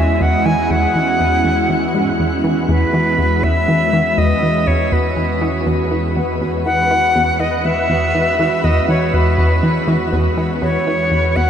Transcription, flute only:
0, 0, Header, 1, 2, 480
1, 0, Start_track
1, 0, Key_signature, 4, "major"
1, 0, Tempo, 495868
1, 685, Time_signature, 4, 2, 24, 8
1, 11129, End_track
2, 0, Start_track
2, 0, Title_t, "Flute"
2, 0, Program_c, 0, 73
2, 0, Note_on_c, 0, 76, 90
2, 212, Note_on_c, 0, 78, 95
2, 226, Note_off_c, 0, 76, 0
2, 444, Note_on_c, 0, 80, 102
2, 458, Note_off_c, 0, 78, 0
2, 687, Note_on_c, 0, 78, 102
2, 701, Note_off_c, 0, 80, 0
2, 2126, Note_off_c, 0, 78, 0
2, 2608, Note_on_c, 0, 71, 93
2, 3327, Note_on_c, 0, 76, 109
2, 3342, Note_off_c, 0, 71, 0
2, 4047, Note_on_c, 0, 75, 100
2, 4062, Note_off_c, 0, 76, 0
2, 4522, Note_on_c, 0, 73, 93
2, 4537, Note_off_c, 0, 75, 0
2, 4767, Note_on_c, 0, 71, 80
2, 4782, Note_off_c, 0, 73, 0
2, 5486, Note_off_c, 0, 71, 0
2, 6442, Note_on_c, 0, 78, 112
2, 7162, Note_on_c, 0, 75, 95
2, 7176, Note_off_c, 0, 78, 0
2, 7404, Note_on_c, 0, 76, 102
2, 7418, Note_off_c, 0, 75, 0
2, 8365, Note_on_c, 0, 75, 95
2, 8379, Note_off_c, 0, 76, 0
2, 8600, Note_off_c, 0, 75, 0
2, 8606, Note_on_c, 0, 73, 83
2, 8849, Note_on_c, 0, 71, 80
2, 8863, Note_off_c, 0, 73, 0
2, 9807, Note_off_c, 0, 71, 0
2, 10284, Note_on_c, 0, 73, 97
2, 11000, Note_on_c, 0, 78, 108
2, 11015, Note_off_c, 0, 73, 0
2, 11129, Note_off_c, 0, 78, 0
2, 11129, End_track
0, 0, End_of_file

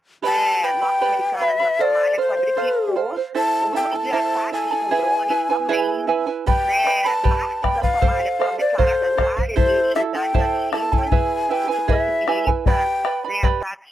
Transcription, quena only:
0, 0, Header, 1, 2, 480
1, 0, Start_track
1, 0, Tempo, 776197
1, 151, Time_signature, 2, 2, 24, 8
1, 8428, End_track
2, 0, Start_track
2, 0, Title_t, "Quena"
2, 0, Program_c, 0, 77
2, 159, Note_on_c, 0, 81, 93
2, 399, Note_on_c, 0, 79, 82
2, 408, Note_off_c, 0, 81, 0
2, 881, Note_on_c, 0, 76, 69
2, 890, Note_off_c, 0, 79, 0
2, 1122, Note_on_c, 0, 74, 81
2, 1131, Note_off_c, 0, 76, 0
2, 1360, Note_off_c, 0, 74, 0
2, 1368, Note_on_c, 0, 72, 63
2, 1820, Note_off_c, 0, 72, 0
2, 2086, Note_on_c, 0, 81, 101
2, 2307, Note_off_c, 0, 81, 0
2, 2327, Note_on_c, 0, 79, 73
2, 2449, Note_on_c, 0, 81, 81
2, 2458, Note_off_c, 0, 79, 0
2, 2802, Note_off_c, 0, 81, 0
2, 2805, Note_on_c, 0, 80, 79
2, 3740, Note_off_c, 0, 80, 0
2, 4003, Note_on_c, 0, 79, 102
2, 4367, Note_on_c, 0, 81, 85
2, 4377, Note_off_c, 0, 79, 0
2, 4725, Note_on_c, 0, 79, 82
2, 4734, Note_off_c, 0, 81, 0
2, 4838, Note_off_c, 0, 79, 0
2, 4842, Note_on_c, 0, 77, 80
2, 5296, Note_off_c, 0, 77, 0
2, 5320, Note_on_c, 0, 74, 68
2, 5432, Note_off_c, 0, 74, 0
2, 5437, Note_on_c, 0, 72, 73
2, 5773, Note_off_c, 0, 72, 0
2, 5918, Note_on_c, 0, 72, 86
2, 6141, Note_off_c, 0, 72, 0
2, 6154, Note_on_c, 0, 76, 75
2, 6191, Note_off_c, 0, 76, 0
2, 6280, Note_on_c, 0, 79, 74
2, 6612, Note_off_c, 0, 79, 0
2, 6639, Note_on_c, 0, 81, 77
2, 6760, Note_on_c, 0, 80, 73
2, 6769, Note_off_c, 0, 81, 0
2, 6793, Note_on_c, 0, 79, 66
2, 6802, Note_off_c, 0, 80, 0
2, 6848, Note_on_c, 0, 80, 84
2, 6858, Note_off_c, 0, 79, 0
2, 7118, Note_on_c, 0, 79, 80
2, 7127, Note_off_c, 0, 80, 0
2, 7235, Note_off_c, 0, 79, 0
2, 7244, Note_on_c, 0, 80, 69
2, 7358, Note_on_c, 0, 75, 73
2, 7367, Note_off_c, 0, 80, 0
2, 7426, Note_off_c, 0, 75, 0
2, 7426, Note_on_c, 0, 76, 73
2, 7713, Note_off_c, 0, 76, 0
2, 7842, Note_on_c, 0, 79, 88
2, 8168, Note_off_c, 0, 79, 0
2, 8428, End_track
0, 0, End_of_file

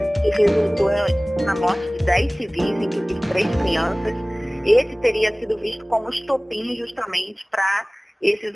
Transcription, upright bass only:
0, 0, Header, 1, 2, 480
1, 0, Start_track
1, 0, Key_signature, -2, "major"
1, 0, Tempo, 612245
1, 849, Time_signature, 4, 2, 24, 8
1, 6379, End_track
2, 0, Start_track
2, 0, Title_t, "Upright bass"
2, 0, Program_c, 0, 32
2, 0, Note_on_c, 0, 38, 86
2, 100, Note_off_c, 0, 38, 0
2, 124, Note_on_c, 0, 39, 95
2, 346, Note_off_c, 0, 39, 0
2, 362, Note_on_c, 0, 41, 101
2, 585, Note_off_c, 0, 41, 0
2, 610, Note_on_c, 0, 38, 82
2, 829, Note_off_c, 0, 38, 0
2, 848, Note_on_c, 0, 39, 107
2, 1198, Note_off_c, 0, 39, 0
2, 1234, Note_on_c, 0, 38, 77
2, 1680, Note_off_c, 0, 38, 0
2, 1711, Note_on_c, 0, 41, 84
2, 1801, Note_off_c, 0, 41, 0
2, 1950, Note_on_c, 0, 39, 85
2, 2041, Note_off_c, 0, 39, 0
2, 2047, Note_on_c, 0, 51, 96
2, 2268, Note_off_c, 0, 51, 0
2, 2431, Note_on_c, 0, 39, 84
2, 2521, Note_off_c, 0, 39, 0
2, 2537, Note_on_c, 0, 33, 83
2, 2753, Note_off_c, 0, 33, 0
2, 2771, Note_on_c, 0, 34, 94
2, 5474, Note_off_c, 0, 34, 0
2, 6379, End_track
0, 0, End_of_file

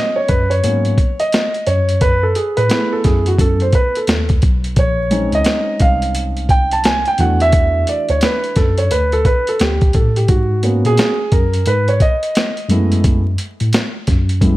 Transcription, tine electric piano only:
0, 0, Header, 1, 2, 480
1, 0, Start_track
1, 0, Tempo, 689655
1, 1401, Time_signature, 4, 2, 24, 8
1, 10139, End_track
2, 0, Start_track
2, 0, Title_t, "Tine electric piano"
2, 0, Program_c, 0, 4
2, 203, Note_on_c, 0, 42, 86
2, 420, Note_off_c, 0, 42, 0
2, 443, Note_on_c, 0, 44, 81
2, 660, Note_off_c, 0, 44, 0
2, 1161, Note_on_c, 0, 42, 86
2, 1613, Note_off_c, 0, 42, 0
2, 1794, Note_on_c, 0, 45, 77
2, 1873, Note_off_c, 0, 45, 0
2, 2122, Note_on_c, 0, 42, 83
2, 2339, Note_off_c, 0, 42, 0
2, 2353, Note_on_c, 0, 42, 84
2, 2575, Note_off_c, 0, 42, 0
2, 2839, Note_on_c, 0, 39, 80
2, 3080, Note_off_c, 0, 39, 0
2, 3081, Note_on_c, 0, 35, 84
2, 3299, Note_off_c, 0, 35, 0
2, 3315, Note_on_c, 0, 34, 104
2, 3682, Note_off_c, 0, 34, 0
2, 3706, Note_on_c, 0, 37, 90
2, 3789, Note_off_c, 0, 37, 0
2, 4041, Note_on_c, 0, 36, 85
2, 4885, Note_off_c, 0, 36, 0
2, 5002, Note_on_c, 0, 40, 88
2, 5454, Note_off_c, 0, 40, 0
2, 5634, Note_on_c, 0, 38, 83
2, 5713, Note_off_c, 0, 38, 0
2, 5961, Note_on_c, 0, 42, 91
2, 6179, Note_off_c, 0, 42, 0
2, 6205, Note_on_c, 0, 38, 89
2, 6421, Note_off_c, 0, 38, 0
2, 6683, Note_on_c, 0, 38, 80
2, 6900, Note_off_c, 0, 38, 0
2, 6923, Note_on_c, 0, 45, 82
2, 7140, Note_off_c, 0, 45, 0
2, 7158, Note_on_c, 0, 44, 99
2, 7524, Note_off_c, 0, 44, 0
2, 7552, Note_on_c, 0, 46, 92
2, 7632, Note_off_c, 0, 46, 0
2, 7878, Note_on_c, 0, 42, 94
2, 8097, Note_off_c, 0, 42, 0
2, 8118, Note_on_c, 0, 44, 92
2, 8337, Note_off_c, 0, 44, 0
2, 8832, Note_on_c, 0, 42, 97
2, 9289, Note_off_c, 0, 42, 0
2, 9472, Note_on_c, 0, 45, 87
2, 9552, Note_off_c, 0, 45, 0
2, 9796, Note_on_c, 0, 42, 94
2, 10016, Note_off_c, 0, 42, 0
2, 10030, Note_on_c, 0, 42, 93
2, 10139, Note_off_c, 0, 42, 0
2, 10139, End_track
0, 0, End_of_file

